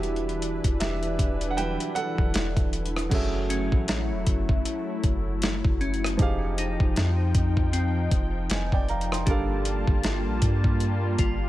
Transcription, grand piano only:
0.00 0.76 G3 medium
0.00 0.77 D4 medium
0.00 0.77 F#4 medium
0.00 0.77 G4 medium
0.00 0.79 E5 medium
0.80 1.48 G4 medium
0.80 1.54 E5 loud
1.50 1.57 F#5 medium
1.57 1.93 F#3 medium
1.57 1.92 G3 soft
1.57 1.92 D4 soft
1.57 1.94 B4 medium
1.57 1.97 G5 loud
1.95 2.69 A4 medium
1.95 2.68 F#5 loud
3.09 6.14 F#3 medium
3.09 6.15 C#4 medium
3.09 6.15 G#4 medium
3.09 6.16 A4 medium
3.14 6.17 E5 medium
6.17 8.45 F3 medium
6.17 8.46 D#4 medium
6.17 8.46 G4 medium
6.21 8.47 G#4 medium
6.21 8.47 F5 medium
8.51 8.72 D#5 medium
8.51 8.71 G#5 medium
8.73 8.88 D5 medium
8.73 8.88 G5 medium
8.89 9.10 F5 medium
8.89 9.10 A#5 medium
9.12 9.48 G5 medium
9.12 9.48 C6 medium
9.25 11.49 G3 medium
9.25 11.49 D4 medium
9.25 11.49 A4 medium
9.25 11.49 A#4 medium
9.31 11.49 F5 medium

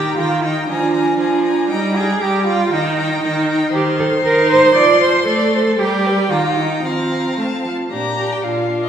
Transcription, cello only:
0.00 0.17 G4 soft
0.18 0.45 F4 medium
0.44 0.69 D#4 medium
0.69 1.72 D4 soft
1.70 1.98 D#4 medium
1.96 2.23 G#4 medium
2.22 2.47 G4 medium
2.47 2.75 F4 medium
2.73 3.74 D#4 medium
3.74 3.82 G4 medium
4.00 4.08 A4 medium
4.26 4.50 A#4 medium
4.51 4.75 C5 medium
4.76 5.00 D5 medium
5.01 5.26 C5 medium
5.27 5.80 A4 medium
5.79 6.32 G4 medium
6.31 6.59 F4 medium
6.58 6.84 D#4 medium
6.85 7.64 C4 soft
7.91 8.37 A#2 soft
8.43 8.88 A#2 soft

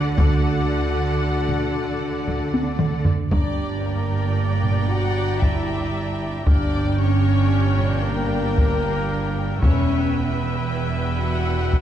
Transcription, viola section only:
0.00 0.16 A4 medium
0.00 0.13 D5 medium
0.18 3.08 A4 medium
0.18 3.08 D5 medium
3.32 6.43 G4 medium
3.32 6.43 D5 medium
6.46 9.57 D4 medium
6.46 9.58 G4 medium
9.61 11.81 B4 medium
9.61 11.81 E5 medium

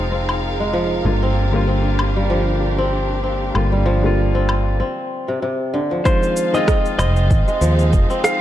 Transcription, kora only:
0.00 0.72 F3 medium
0.00 0.59 G#3 medium
0.00 0.11 C4 medium
0.11 1.22 C4 medium
0.60 1.10 G#3 medium
0.73 1.10 F3 medium
1.23 1.67 C4 medium
1.67 2.78 C4 medium
2.16 3.71 G3 medium
2.30 3.84 F3 medium
2.78 3.23 C4 medium
3.24 4.34 C4 medium
3.72 5.79 G3 medium
3.86 5.32 F3 loud
4.35 4.79 C4 loud
4.80 6.53 C4 medium
5.28 5.41 C3 medium
5.42 5.79 C3 medium
5.74 6.10 D3 medium
5.91 6.04 F3 medium
6.05 7.60 F3 loud
6.54 6.98 C4 loud
6.99 8.09 C4 medium
7.48 8.40 G#3 medium
7.61 8.40 F3 loud
8.10 8.40 C4 loud

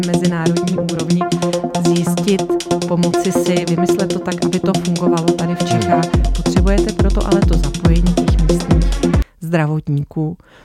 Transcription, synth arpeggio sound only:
0.14 0.21 F3 loud
0.25 0.29 F3 medium
0.46 0.51 F3 medium
0.57 0.64 F4 medium
0.78 0.85 F3 loud
0.89 0.93 F3 medium
1.10 1.15 F3 medium
1.21 1.28 F4 medium
1.42 1.49 F3 loud
1.53 1.58 F3 medium
1.75 1.79 F3 medium
1.85 1.92 F4 medium
2.07 2.14 F3 loud
2.17 2.22 F3 medium
2.39 2.43 F3 medium
2.50 2.56 F4 medium
2.71 2.78 F3 loud
2.82 2.86 F3 medium
3.03 3.08 F3 medium
3.14 3.21 F4 medium
3.35 3.42 F3 loud
3.46 3.51 F3 medium
3.67 3.72 F3 medium
3.78 3.85 F4 medium
3.99 4.06 F3 loud
4.10 4.15 F3 medium
4.32 4.36 F3 medium
4.42 4.49 F4 medium
4.63 4.71 F3 loud
4.74 4.79 F3 medium
4.96 5.00 F3 medium
5.06 5.13 F4 medium
5.28 5.35 F3 loud
5.39 5.43 F3 medium
5.60 5.65 F3 medium
5.71 5.78 F4 medium
5.92 5.99 F3 loud
6.03 6.08 F3 medium
6.14 6.21 F3 loud
6.25 6.29 F3 medium
6.46 6.51 F3 medium
6.57 6.64 F4 medium
6.78 6.85 F3 loud
6.89 6.93 F3 medium
7.10 7.15 F3 medium
7.21 7.28 F4 medium
7.42 7.49 F3 loud
7.53 7.58 F3 medium
7.75 7.79 F3 medium
7.85 7.92 F4 medium
8.07 8.14 F3 loud
8.39 8.43 F3 medium
8.49 8.56 F4 medium
8.71 8.78 F3 loud
8.82 8.86 F3 medium
9.03 9.08 F3 medium
9.14 9.21 F4 medium

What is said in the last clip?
mezinárodní úrovni, zjistit, pomoci si, vymyslet to tak, aby to fungovalo tady v hmm, Čechách. Hmm. Potřebujete proto ale to zapojení těch místních zdravotníků.